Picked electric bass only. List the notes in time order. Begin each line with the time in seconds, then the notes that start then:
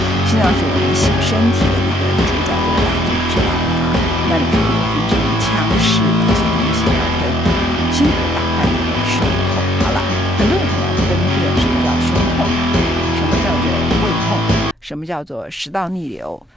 Already playing: F#1
0.15 F#1
0.44 F#1
0.73 F#1
1.03 F#1
1.33 F#1
1.61 F#1
2.19 E1
2.49 E1
2.78 E1
3.07 E1
3.36 E1
3.66 E1
3.94 E1
4.25 E1
4.54 A1
4.83 A1
5.12 A1
5.42 A1
5.71 A1
6.00 A1
6.29 D#2
6.87 E1
7.17 E1
7.46 E1
7.77 E1
8.05 E1
8.35 E1
8.63 E1
8.94 G#1
9.23 F#1
9.53 F#1
9.81 F#1
10.10 F#1
10.39 F#1
10.69 F#1
10.99 F#1
11.57 E1
11.87 E1
12.16 E1
12.45 E1
12.74 E1
13.05 E1
13.33 E1
13.62 E1
13.91 A1
14.20 A1
14.49 A1